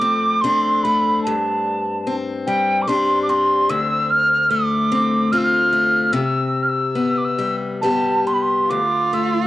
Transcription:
0.00 1.26 F2 medium
0.00 0.43 A3 soft
0.00 0.43 C4 soft
0.00 0.44 F4 soft
0.00 0.43 D6 medium
0.41 0.83 A3 soft
0.41 2.07 C4 soft
0.41 2.10 D4 medium
0.41 0.85 C6 medium
0.83 1.33 A3 soft
0.83 1.22 B5 medium
1.23 3.69 G2 medium
1.23 2.16 A5 medium
2.07 2.88 C4 medium
2.47 2.87 G3 soft
2.47 2.84 G5 medium
2.82 2.90 D6 medium
2.88 3.77 G3 soft
2.88 3.29 C4 soft
2.88 4.95 D4 medium
2.88 3.22 C6 medium
3.23 3.31 D6 soft
3.29 4.50 C4 soft
3.29 3.71 C6 medium
3.69 6.12 D2 medium
3.69 4.12 E6 medium
4.10 4.51 F6 medium
4.50 5.31 A3 medium
4.50 5.33 D6 medium
4.92 5.32 C4 medium
5.32 5.71 A3 soft
5.32 6.98 C4 soft
5.32 6.22 F4 medium
5.32 5.39 F6 medium
5.38 5.46 E6 medium
5.44 6.14 F6 medium
5.73 6.21 A3 soft
6.13 8.70 C3 medium
6.13 6.64 E6 medium
6.63 6.70 F6 soft
6.69 7.19 E6 medium
6.95 7.82 B3 soft
7.18 7.26 D6 soft
7.25 7.56 E6 medium
7.39 7.82 G3 soft
7.82 8.78 G3 soft
7.82 8.25 B3 soft
7.82 8.79 G4 soft
7.82 8.29 A5 medium
8.27 8.78 B3 soft
8.27 8.35 C6 medium
8.34 8.43 B5 soft
8.42 8.71 C6 medium
8.69 9.46 D2 medium
8.69 9.46 F4 medium
8.69 9.15 D6 medium
9.13 9.46 A3 soft
9.13 9.46 E6 medium

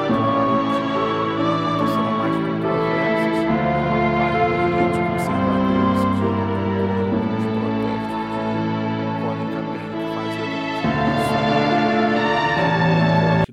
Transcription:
0.00 0.11 A#1 medium
0.00 0.11 A#2 medium
0.00 0.14 D3 medium
0.00 0.10 G3 medium
0.00 0.12 D4 medium
0.00 0.14 D4 medium
0.00 0.13 G4 medium
0.00 0.13 A#4 medium
0.00 0.11 D5 medium
0.00 0.11 D6 medium
0.09 2.60 A1 medium
0.09 1.74 A2 medium
0.09 2.60 A2 medium
0.09 0.53 A3 medium
0.09 1.37 C#4 medium
0.09 0.93 C#4 medium
0.09 1.78 E4 medium
0.09 1.37 C#5 medium
0.09 1.38 C#6 loud
0.52 0.94 F3 medium
0.52 1.20 A3 medium
0.95 1.79 E3 medium
0.95 1.79 E4 medium
0.95 1.33 G4 medium
0.95 1.33 A4 medium
1.37 2.05 E3 medium
1.37 1.80 D4 medium
1.37 1.78 D5 medium
1.37 1.81 D6 medium
1.79 2.21 A3 medium
1.79 2.47 A3 medium
1.79 2.62 C#4 medium
1.79 2.22 C#4 medium
1.79 2.62 E4 medium
1.79 2.21 C#5 medium
1.79 2.21 C#6 medium
2.21 2.90 E3 medium
2.21 2.63 G3 medium
2.63 3.46 C#2 medium
2.63 3.47 C#2 medium
2.63 3.45 E3 medium
2.63 3.47 A3 medium
2.63 3.05 C#4 medium
2.63 3.45 E4 medium
2.63 3.02 G4 medium
2.63 3.47 A4 medium
2.63 3.02 A4 medium
2.63 3.49 E5 medium
3.05 3.48 A3 medium
3.05 3.48 E4 medium
3.48 4.32 D2 medium
3.48 5.23 D2 medium
3.48 5.27 F3 medium
3.48 5.23 A3 medium
3.48 3.91 D4 medium
3.48 5.27 F4 medium
3.48 4.34 F4 medium
3.48 5.28 F5 medium
3.90 4.61 A3 soft
3.90 5.26 F4 medium
4.33 5.25 F1 medium
4.33 5.25 F2 medium
4.33 5.27 D4 medium
4.33 4.75 F4 medium
4.33 4.75 A4 medium
4.80 5.27 A2 soft
5.25 7.13 G1 medium
5.25 7.13 G2 medium
5.25 7.09 G2 medium
5.25 6.18 G3 medium
5.25 6.18 C4 medium
5.25 6.18 E4 medium
5.25 6.17 E4 medium
5.25 6.17 C5 medium
5.25 6.22 C6 medium
5.74 6.47 A#3 soft
6.19 7.11 G3 soft
6.19 7.13 A#3 medium
6.19 7.11 D4 soft
6.19 7.11 E4 soft
6.19 6.62 E4 soft
6.19 6.63 G4 soft
6.19 7.13 A#4 medium
6.19 7.12 A#5 medium
6.66 7.13 G3 soft
7.12 10.61 A1 medium
7.12 8.97 A2 medium
7.12 10.62 A2 soft
7.12 10.65 E3 soft
7.12 9.90 A3 medium
7.12 10.65 C#4 soft
7.12 7.96 E4 soft
7.12 9.90 A4 medium
7.12 9.90 A5 medium
7.60 8.35 C#4 soft
8.07 8.51 C#4 medium
8.07 8.51 E4 soft
8.54 9.29 E3 soft
8.54 9.01 E4 medium
8.99 9.75 C#4 soft
8.99 9.48 C#4 soft
9.47 10.21 E3 soft
9.47 9.94 D4 soft
9.93 10.36 E4 soft
9.93 10.40 E4 medium
9.93 10.81 A4 medium
9.93 10.81 E5 medium
10.39 10.85 C#4 soft
10.39 10.84 A4 medium
10.84 12.54 D2 medium
10.84 12.54 D3 medium
10.84 12.54 A3 medium
10.84 12.60 A3 medium
10.84 12.54 D4 medium
10.84 12.55 D4 medium
10.84 12.13 A4 medium
10.84 12.55 A4 medium
10.84 12.59 D5 medium
10.84 12.15 F5 medium
10.84 13.45 A6 medium
10.84 tam-tam medium
11.07 11.42 A2 medium
11.28 11.63 A3 medium
11.49 11.85 D4 medium
11.71 12.06 F4 medium
11.92 12.27 A4 medium
12.13 12.48 D5 medium
12.13 12.59 D5 medium
12.13 12.58 A#5 medium
12.34 12.57 F5 medium
12.56 13.45 A1 medium
12.56 13.45 A2 medium
12.56 13.42 G3 medium
12.56 13.45 G3 medium
12.56 13.42 C#4 medium
12.56 13.45 C#4 medium
12.56 13.45 G4 medium
12.56 13.45 C#5 medium
12.56 13.44 A5 medium
12.79 13.13 E2 medium
12.99 13.35 A3 medium
13.20 13.45 C#4 medium

